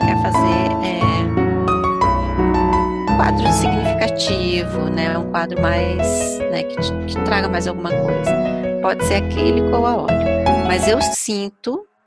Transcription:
<<
  \new Staff \with { instrumentName = "Grand piano" } { \time 3/4 \key a \major \tempo 4 = 166 a''4 b''8 a''4 r8 | \key e \major cis'''2 dis'''8 cis'''8 | b''4. a''8 b''4 | a''4 gis''8 fis''8 e''8 cis''8 |
dis''2 r4 | cis''8 b'8 e''8 dis''8 cis''4 | b'4 a'2 | cis''8 b'8 e''8 dis''8 cis''4 |
b'4 gis'2 | e''8 cis''8 gis''8 fis''8 e''8 gis''8 | }
  \new Staff \with { instrumentName = "Grand piano" } { \clef bass \time 3/4 \key a \major <a,,, a,,>4 <a cis' e'>2 | \key e \major <a,,, a,,>4 <fis cis' fis'>2 | <b,,, b,,>4 <fis dis' fis'>2 | <cis,, cis,>4 <e e' a'>2 |
<b,,, b,,>4 <fis b b'>2 | <e,, e,>4 <gis b b'>2 | <e,, e,>4 <fis cis' fis'>2 | <dis,, dis,>4 <fis b fis'>2 |
<e,, e,>4 <gis b e'>2 | <e,, e,>4 <a cis' fis'>2 | }
>>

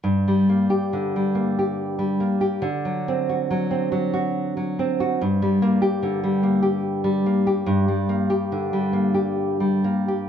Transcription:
\new Staff \with { instrumentName = "Nylon-string guitar" } { \time 3/4 \key g \minor \tempo 4 = 71 g,16 g16 bes16 g'16 d16 g16 bes16 g'8 g16 bes16 g'16 | d16 fis16 c'16 fis'16 fis16 c'16 fis16 fis'8 fis16 c'16 fis'16 | g,16 g16 bes16 g'16 d16 g16 bes16 g'8 g16 bes16 g'16 | g,16 g16 bes16 g'16 d16 g16 bes16 g'8 g16 bes16 g'16 | }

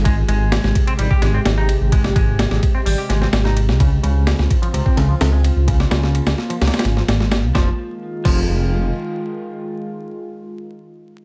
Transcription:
<<
  \new Staff \with { instrumentName = "Ambient pad" } { \time 4/4 \key f \minor \tempo 4 = 128 << { <c g'>1~ | <c g'>1 | f'1~ | f'1 |
<ees aes f'>1~ | <ees aes f'>1 | } \\ { aes1~ | aes1 | c'1 | bes1 |
r1 | r1 | } >> }
  \new Staff \with { instrumentName = "Clean electric guitar" } { \clef bass \time 4/4 \key f \minor aes16 r16 aes4 r16 c'16 g16 g'16 aes16 c'16 r16 ees'16 r8 | aes16 r16 aes4 r16 c'16 g16 g'16 aes16 c'16 r16 ees'16 r8 | des16 r16 des4 r16 f16 c16 c'16 des16 f16 r16 aes16 r8 | des16 r16 des4 r16 f16 c16 c'16 des16 f16 r16 aes16 r8 |
f16 r4 r16 f16 r2 r16 | r1 | }
  \new Staff \with { instrumentName = "Detuned saw bass" } { \clef bass \time 4/4 \key f \minor aes,,8 aes,,8. aes,,16 r8 aes,,16 r16 aes,,16 r16 aes,,8. aes,,16~ | aes,,8 aes,,8. aes,,16 r8 aes,,16 r16 aes,,16 r16 aes,,8. des,16~ | des,8 des,8. des,16 r8 des,16 r16 des,16 r16 des,8. des,16~ | des,8 des,8. des,16 r8 des,16 r16 aes,,16 r16 aes,,8. des,16 |
f,,16 r4 r16 f,,4. r4 | r1 | }
  \new DrumStaff \with { instrumentName = "Drums" } \drummode { \time 4/4 <bd cymr>8 cymr8 <cymr sn>16 sn16 <bd cymr>16 cymr16 cymr16 bd16 <cymr sn>8 <cymr sn>8 cymr8 | <bd cymr>16 sn16 <bd cymr>8 <cymr sn>16 sn16 <bd cymr>8 hho8 <cymr sn>16 sn16 <cymr sn>16 sn16 cymr16 sn16 | <bd cymr>8 cymr8 <cymr sn>16 sn16 <bd cymr>16 cymr16 cymr16 bd16 <cymr sn>8 <cymr sn>8 cymr8 | <bd cymr>16 sn16 <cymr sn>16 sn16 cymr16 <cymr sn>16 sn16 cymr16 <cymr sn>32 <cymr sn>32 <cymr sn>32 <cymr sn>32 <cymr sn>16 sn16 <cymr sn>16 sn16 <cymr sn>8 |
<bd sn>4 r8 <cymc bd>8 r4 r4 | r4 r4 r4 r4 | }
>>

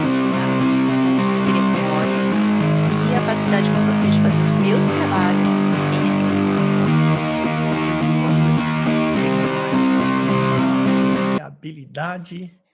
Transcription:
\new Staff \with { instrumentName = "Distorted electric guitar" } { \clef bass \time 4/4 \key c \minor \tempo 4 = 105 <c g c'>8 <c g c'>8 <c g c'>8 <c g c'>8 <c g c'>8 <c g c'>8 <c g c'>8 <c g c'>8 | <aes, ees aes>8 <aes, ees aes>8 <aes, ees aes>8 <aes, ees aes>8 <aes, ees aes>8 <aes, ees aes>8 <aes, ees aes>8 <aes, ees aes>8 | <g, d g>8 <g, d g>8 <g, d g>8 <g, d g>8 <g, d g>8 <g, d g>8 <g, d g>8 <g, d g>8 | <ees bes ees'>8 <ees bes ees'>8 <ees bes ees'>8 <ees bes ees'>8 <ees bes ees'>8 <ees bes ees'>8 <ees bes ees'>8 <ees bes ees'>8 |
<c g c'>8 <c g c'>8 <c g c'>8 <c g c'>8 <c g c'>8 <c g c'>8 <c g c'>8 <c g c'>8 | }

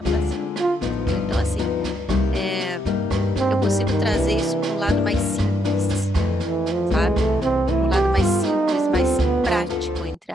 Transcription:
<<
  \new Staff \with { instrumentName = "Grand piano" } { \time 4/4 \key g \minor \tempo 4 = 118 <bes'' d'''>8. r2. r16 | r1 | r1 | r1 |
r1 | }
  \new Staff \with { instrumentName = "Trombone" } { \time 4/4 \key g \minor r8 d'8 f'8 r2 r8 | r2 r8 c'8 g8 ees8 | e2 r2 | r8 e8 f8 aes8 a8 c'8 e'8 g'8 |
f'8 ees'8 d'8 c'8 b8 f8 r4 | }
  \new Staff \with { instrumentName = "Nylon-string guitar" } { \time 4/4 \key g \minor << { <aes c' f'>4 r8 <f b ees'>4. <f b ees'>8 r8 | <g bes ees'>4 r8 <g bes ees'>4. <g bes ees'>4 | <e bes d'>4 r8 <e bes d'>4. <e bes d'>8 r8 | <e a c'>4. <e a c'>4. <e a c'>4 |
<b f' a'>4. <b f' a'>4. <b f' a'>8 r8 | } \\ { d2 g,2 | c2 g,2 | c2 g,2 | f,2 c2 |
g2 d2 | } >> }
  \new Staff \with { instrumentName = "Upright bass" } { \clef bass \time 4/4 \key g \minor d,8 r4 a,,8 g,,8 d,4. | c,8 r4 g,8 g,8 g,4. | c,8 r4 g,8 g,8 g,4. | f,8 r4 c,8 c,8 c,4. |
g,8 r4 d,8 d,8 d,4. | }
  \new DrumStaff \with { instrumentName = "Drums" } \drummode { \time 4/4 <bd sn>8 sn8 <ss sn>8 <bd sn>8 <bd sn>8 <ss sn>8 sn8 <bd sn>8 | <bd ss sn>8 sn8 sn8 <bd sn>8 <bd ss sn>8 sn8 sn8 <bd ss sn>8 | <bd sn>8 sn8 <ss sn>8 <bd sn>8 <bd sn>8 <ss sn>8 sn8 <bd sn>8 | <bd ss sn>8 sn8 sn8 <bd sn>8 <bd ss sn>8 sn8 sn8 <bd ss sn>8 |
<bd sn>8 sn8 <ss sn>8 <bd sn>8 <bd sn>8 <ss sn>8 sn8 <bd sn>8 | }
>>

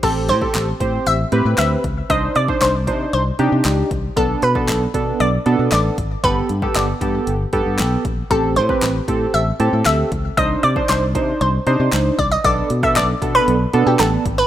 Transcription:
<<
  \new Staff \with { instrumentName = "Synth pluck" } { \time 4/4 \key a \dorian \tempo 4 = 116 a'8 c''4. e''4 e''4 | ees''8 d''8 c''4 c''4 r4 | a'8 b'4. d''4 d''4 | b'4 d''4 r2 |
a'8 c''4. e''4 e''4 | ees''8 d''8 c''4 c''4 r8 d''16 ees''16 | d''8. e''16 d''8. b'4 g'16 a'8. b'16 | }
  \new Staff \with { instrumentName = "Synth keys" } { \time 4/4 \key a \dorian <c' g' a'>8 r16 <c' g' a'>8 r16 <c' g' c''>8. r16 <c' g' b'>4 r8 | <d' ees' c''>8 r16 <d' ees' c''>8 r16 <d' ees' c''>8. r16 <d' ees' g'>4 r8 | <b d' a'>8 r16 <b d' a'>8 r16 <b d' a'>8. r16 <b d' a'>4 r8 | <b g' a'>8 r16 <b g' a'>8 r16 <b g' a'>8. r16 <b g' a'>4 r8 |
<c' g' a'>8 r16 <c' g' b'>8 r16 <c' g' a'>8. r16 <c' g' a'>4 r8 | <d' ees' c''>8 r16 <d' ees' c''>8 r16 <d' ees' c''>8. r16 <d' ees' c''>4 r8 | <b d' a'>8 r16 <b d' a'>8 r16 <b d' a'>8. r16 <b d' a'>4 r8 | }
  \new Staff \with { instrumentName = "Fingered electric bass" } { \clef bass \time 4/4 \key a \dorian a,,8 a,8 a,,8 a,8 a,,8 a,16 a,16 d,8 cis,8 | c,8 c8 c,8 c8 c,8 c16 c16 cis,8 c,8 | b,,8 b,8 b,,8 b,8 b,,8 b,16 b,16 a,,8 aes,,8 | g,,8 g,8 g,,8 g,8 g,,8 g,16 g,16 b,,8 bes,,8 |
a,,8 a,8 a,,8 a,8 a,,8 a,16 a,16 d,8 cis,8 | c,8 c8 c,8 c8 c,8 c16 c16 cis,8 c,8 | b,,8 b,8 b,,8 b,8 b,,8 b,16 b,16 a,,8 aes,,8 | }
  \new DrumStaff \with { instrumentName = "Drums" } \drummode { \time 4/4 <cymc hh bd>8 hh16 bd16 <hc hh sn>8 <hh bd>8 hh8 hh8 <hc hh sn>8 <hh bd>8 | <hh bd>8 hh16 bd16 <hc hh sn>8 <hh bd>8 hh8 hh8 <hc hh sn>8 <hh bd>8 | <hh bd>8 hh16 bd16 <hc hh sn>8 <hh bd>8 hh8 hh8 <hc hh sn>8 <hh bd>8 | <hh bd>8 hh16 bd16 <hc hh sn>8 <hh bd>8 hh8 <hh bd>8 <hc hh sn>8 <hh bd>8 |
<hh bd>8 hh16 bd16 <hc hh sn>8 <hh bd>8 hh8 hh8 <hc hh sn>8 <hh bd>8 | <hh bd>8 hh16 bd16 <hc hh sn>8 <hh bd>8 hh8 hh8 <hc hh sn>8 <hh bd>8 | <hh bd>8 hh16 bd16 <hc hh sn>8 <hh bd>8 hh8 hh8 <hc hh sn>8 <hh bd>8 | }
>>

